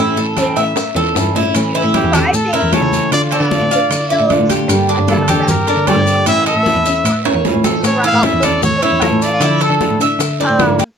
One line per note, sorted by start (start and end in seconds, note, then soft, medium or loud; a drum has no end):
0.00 0.16 A2 medium
0.00 0.35 E3 medium
0.00 0.36 A3 medium
0.00 0.37 C#4 medium
0.00 0.17 E4 medium
0.00 0.37 E4 medium
0.17 0.54 A2 medium
0.17 0.56 A4 medium
0.17 high bongo soft
0.17 high conga soft
0.17 maracas soft
0.36 0.75 E3 medium
0.36 0.75 A3 medium
0.36 0.76 C#4 medium
0.36 0.76 E4 medium
0.36 high bongo medium
0.36 high conga medium
0.36 high timbale medium
0.36 low timbale medium
0.36 short guiro medium
0.36 maracas medium
0.56 0.75 A2 medium
0.56 0.95 E5 medium
0.56 high conga soft
0.56 high timbale medium
0.56 short guiro medium
0.56 maracas soft
0.76 muted nylon-string guitar stroke medium
0.76 high bongo medium
0.76 high conga soft
0.76 high timbale medium
0.76 long guiro medium
0.76 maracas medium
0.95 1.15 E2 medium
0.95 1.15 A3 soft
0.95 1.15 C#4 soft
0.95 1.15 E4 soft
0.95 1.34 A4 medium
0.95 high bongo soft
0.95 high conga soft
0.95 low timbale medium
0.95 maracas soft
1.15 1.33 G2 medium
1.15 1.35 E3 medium
1.15 1.35 A3 medium
1.15 1.35 C#4 medium
1.15 1.34 E4 medium
1.15 high bongo medium
1.15 low bongo medium
1.15 high conga soft
1.15 low timbale medium
1.15 short guiro medium
1.15 maracas medium
1.35 1.53 A2 medium
1.35 1.55 A3 soft
1.35 1.55 C#4 soft
1.35 1.54 E4 soft
1.35 1.55 E4 medium
1.35 high bongo soft
1.35 high conga soft
1.35 low timbale medium
1.35 short guiro medium
1.35 maracas soft
1.55 1.83 A2 medium
1.55 1.93 E3 medium
1.55 1.94 A3 medium
1.55 1.94 C#4 medium
1.55 1.95 E4 medium
1.55 high conga soft
1.55 high timbale medium
1.55 long guiro medium
1.55 maracas medium
1.75 2.13 E4 medium
1.75 high conga soft
1.75 maracas soft
1.84 2.03 A2 medium
1.94 2.13 E3 medium
1.94 2.14 A3 medium
1.94 2.14 C#4 medium
1.94 2.13 E4 medium
1.94 2.37 G4 medium
1.94 high conga medium
1.94 high timbale medium
1.94 low timbale medium
1.94 short guiro medium
1.94 maracas soft
2.04 2.32 E2 medium
2.13 2.33 A3 soft
2.13 2.33 C#4 soft
2.13 2.33 E4 soft
2.13 2.53 A4 medium
2.13 high conga soft
2.13 low conga medium
2.13 high timbale loud
2.13 short guiro medium
2.13 maracas medium
2.33 2.62 A2 medium
2.33 2.53 A4 medium
2.33 muted nylon-string guitar stroke medium
2.33 high conga soft
2.33 long guiro medium
2.33 maracas medium
2.53 2.72 A3 soft
2.53 2.73 C#4 soft
2.53 2.72 E4 medium
2.53 2.73 E4 medium
2.53 2.75 A#4 medium
2.53 high conga soft
2.53 high timbale medium
2.53 maracas soft
2.63 2.81 E2 medium
2.73 3.12 E3 medium
2.73 3.12 A3 medium
2.73 3.12 C#4 medium
2.73 3.13 E4 medium
2.73 3.12 A4 medium
2.73 3.13 C#5 loud
2.73 high conga medium
2.73 high timbale medium
2.73 low timbale medium
2.73 short guiro medium
2.73 maracas soft
2.82 3.11 C#3 medium
2.92 high conga medium
2.92 short guiro medium
2.92 maracas medium
3.12 3.40 D3 medium
3.12 3.51 D3 medium
3.12 3.51 A3 medium
3.12 3.52 D4 medium
3.12 3.32 F4 medium
3.12 3.52 F4 medium
3.12 3.22 D5 loud
3.12 high conga soft
3.12 high timbale medium
3.12 long guiro medium
3.12 maracas medium
3.31 3.70 A4 medium
3.31 4.08 D5 loud
3.31 high conga soft
3.31 high timbale medium
3.31 maracas soft
3.41 3.60 D3 medium
3.51 3.71 D3 medium
3.51 3.71 A3 medium
3.51 3.71 D4 medium
3.51 3.70 F4 medium
3.51 high conga loud
3.51 low timbale medium
3.51 short guiro medium
3.51 maracas soft
3.61 3.89 A2 medium
3.71 3.90 A3 soft
3.71 3.91 D4 medium
3.71 3.90 F4 soft
3.71 4.10 F5 medium
3.71 high conga soft
3.71 short guiro medium
3.71 maracas medium
3.90 4.19 D3 medium
3.90 muted nylon-string guitar stroke medium
3.90 high conga soft
3.90 high timbale medium
3.90 long guiro medium
3.90 maracas medium
4.10 4.30 A3 soft
4.10 4.30 D4 soft
4.10 4.30 F4 medium
4.10 4.49 D5 medium
4.10 high conga soft
4.10 maracas soft
4.20 4.39 A2 medium
4.30 4.68 D3 medium
4.30 4.69 A3 medium
4.30 4.69 D4 medium
4.30 4.70 F4 medium
4.30 high conga medium
4.30 high timbale medium
4.30 low timbale medium
4.30 short guiro medium
4.30 maracas soft
4.39 4.68 A2 medium
4.50 4.88 G4 medium
4.50 high conga medium
4.50 high timbale medium
4.50 short guiro medium
4.50 maracas medium
4.69 4.97 G2 loud
4.69 5.07 D3 medium
4.69 5.08 G3 medium
4.69 5.08 A#3 medium
4.69 5.09 D4 medium
4.69 5.09 A4 medium
4.69 high conga soft
4.69 high timbale medium
4.69 long guiro medium
4.69 maracas medium
4.89 5.27 D4 medium
4.89 high conga soft
4.89 maracas soft
4.98 5.17 G2 medium
5.08 5.28 D3 medium
5.08 5.28 G3 medium
5.08 5.28 A#3 medium
5.08 5.28 D4 medium
5.08 5.46 A4 medium
5.08 5.27 A4 medium
5.08 high conga medium
5.08 high timbale medium
5.08 low timbale medium
5.08 short guiro medium
5.08 maracas soft
5.18 5.46 D3 medium
5.28 5.48 A#3 soft
5.28 5.48 D4 soft
5.28 5.67 G4 medium
5.28 5.47 A4 medium
5.28 high conga soft
5.28 low conga medium
5.28 high timbale loud
5.28 short guiro medium
5.28 maracas medium
5.47 5.76 G2 medium
5.47 5.90 A#4 medium
5.47 muted nylon-string guitar stroke medium
5.47 high conga soft
5.47 low conga medium
5.47 long guiro medium
5.47 maracas medium
5.67 5.87 A#3 soft
5.67 5.87 D4 medium
5.67 5.87 D4 soft
5.67 5.87 A4 medium
5.67 high conga soft
5.67 high timbale medium
5.67 maracas soft
5.77 5.95 D3 medium
5.87 6.26 D3 medium
5.87 6.26 G3 medium
5.87 6.26 A#3 medium
5.87 6.27 D4 medium
5.87 6.26 G4 medium
5.87 6.27 A4 medium
5.87 6.27 D5 loud
5.87 high conga medium
5.87 high timbale medium
5.87 low timbale medium
5.87 short guiro medium
5.87 maracas soft
5.96 6.25 G2 medium
6.07 short guiro medium
6.07 maracas medium
6.26 6.54 A2 medium
6.26 6.65 E3 medium
6.26 6.66 A3 medium
6.26 6.66 C#4 medium
6.26 6.46 E4 medium
6.26 6.66 E4 medium
6.26 6.46 E5 loud
6.26 high conga soft
6.26 high timbale medium
6.26 long guiro medium
6.26 maracas medium
6.46 6.85 A4 medium
6.46 7.22 E5 loud
6.46 high conga soft
6.46 high timbale medium
6.46 maracas soft
6.56 6.75 A2 medium
6.66 6.85 E3 medium
6.66 6.86 A3 medium
6.66 6.86 C#4 medium
6.66 6.85 E4 medium
6.66 high conga medium
6.66 low timbale medium
6.66 short guiro medium
6.66 maracas soft
6.75 7.04 E2 medium
6.86 7.05 A3 soft
6.86 7.05 C#4 soft
6.86 7.05 E4 medium
6.86 7.24 E5 medium
6.86 high conga soft
6.86 short guiro medium
6.86 maracas medium
7.05 7.33 A2 medium
7.05 muted nylon-string guitar stroke medium
7.05 high conga soft
7.05 high timbale medium
7.05 long guiro medium
7.05 maracas medium
7.25 7.45 A3 soft
7.25 7.45 C#4 soft
7.25 7.44 E4 medium
7.25 7.63 C#5 medium
7.25 high conga soft
7.25 high timbale loud
7.25 maracas soft
7.34 7.53 E2 medium
7.45 7.83 E3 medium
7.45 7.84 A3 medium
7.45 7.84 C#4 medium
7.45 7.85 E4 medium
7.45 high conga medium
7.45 low timbale loud
7.45 short guiro medium
7.45 maracas soft
7.54 7.82 A2 medium
7.64 8.03 A4 medium
7.64 high conga medium
7.64 low timbale loud
7.64 short guiro medium
7.64 maracas medium
7.83 8.12 A2 loud
7.83 8.22 E3 medium
7.83 8.23 A3 medium
7.83 8.23 C#4 medium
7.83 8.24 E4 medium
7.83 8.04 C#5 loud
7.83 high bongo medium
7.83 high conga soft
7.83 high timbale medium
7.83 long guiro medium
7.83 maracas medium
8.03 8.42 E4 medium
8.03 8.27 F5 loud
8.03 high conga soft
8.03 maracas soft
8.13 8.32 A2 medium
8.23 8.42 E3 medium
8.23 8.43 A3 medium
8.23 8.43 C#4 medium
8.23 8.42 E4 medium
8.23 8.46 E5 medium
8.23 high bongo medium
8.23 high conga medium
8.23 high timbale medium
8.23 low timbale medium
8.23 short guiro medium
8.23 maracas soft
8.33 8.61 E2 medium
8.43 8.62 A3 soft
8.43 8.63 C#4 soft
8.43 8.62 E4 medium
8.43 8.81 A4 medium
8.43 8.64 D5 medium
8.43 high conga soft
8.43 low conga medium
8.43 high timbale loud
8.43 short guiro medium
8.43 maracas medium
8.62 8.91 A2 medium
8.62 8.82 C#5 loud
8.62 muted nylon-string guitar stroke medium
8.62 high bongo medium
8.62 high conga soft
8.62 low conga medium
8.62 maracas medium
8.82 9.02 A3 soft
8.82 9.02 C#4 medium
8.82 9.01 E4 medium
8.82 9.02 E4 medium
8.82 9.24 C#5 medium
8.82 high conga soft
8.82 high timbale medium
8.82 maracas soft
8.92 9.11 E2 medium
9.02 9.41 E3 medium
9.02 9.41 A3 medium
9.02 9.42 C#4 medium
9.02 9.41 E4 medium
9.02 9.40 A4 medium
9.02 high bongo medium
9.02 low bongo medium
9.02 high conga medium
9.02 high timbale medium
9.02 low timbale medium
9.02 short guiro medium
9.02 maracas soft
9.12 9.40 A2 medium
9.22 9.64 D5 loud
9.22 short guiro medium
9.22 maracas medium
9.41 9.69 D3 medium
9.41 9.79 D3 medium
9.41 9.80 F3 medium
9.41 9.80 A3 medium
9.41 9.81 D4 medium
9.41 9.61 E4 medium
9.41 9.81 E4 medium
9.41 high bongo medium
9.41 high conga soft
9.41 high timbale medium
9.41 long guiro medium
9.41 maracas medium
9.61 10.00 A4 medium
9.61 10.01 A4 medium
9.61 high bongo soft
9.61 high conga soft
9.61 high timbale medium
9.61 maracas soft
9.70 9.89 D3 medium
9.81 10.00 D3 medium
9.81 10.00 F3 medium
9.81 10.00 A3 medium
9.81 10.00 D4 medium
9.81 9.99 E4 medium
9.81 high bongo medium
9.81 high conga medium
9.81 low timbale medium
9.81 short guiro medium
9.81 maracas soft
9.90 10.19 A2 medium
10.00 10.20 A3 soft
10.00 10.20 D4 soft
10.00 10.19 E4 medium
10.00 10.39 E5 medium
10.00 high bongo soft
10.00 high conga soft
10.00 short guiro medium
10.00 maracas medium
10.19 10.48 D3 medium
10.19 muted nylon-string guitar stroke medium
10.19 high bongo medium
10.19 high conga soft
10.19 high timbale medium
10.19 long guiro medium
10.19 maracas loud
10.39 10.60 A3 soft
10.39 10.60 D4 soft
10.39 10.59 E4 medium
10.39 10.78 D5 medium
10.39 high bongo soft
10.39 high conga soft
10.39 maracas soft
10.49 10.68 A2 medium
10.59 10.84 D3 medium
10.59 10.84 F3 medium
10.59 10.84 A3 medium
10.59 10.84 D4 medium
10.59 10.84 E4 medium
10.59 high bongo medium
10.59 low bongo medium
10.59 high conga medium
10.59 high timbale medium
10.59 low timbale medium
10.59 short guiro medium
10.59 maracas soft
10.69 10.84 G#2 medium
10.79 10.84 G4 medium
10.79 high conga medium
10.79 high timbale medium
10.79 short guiro medium
10.79 maracas medium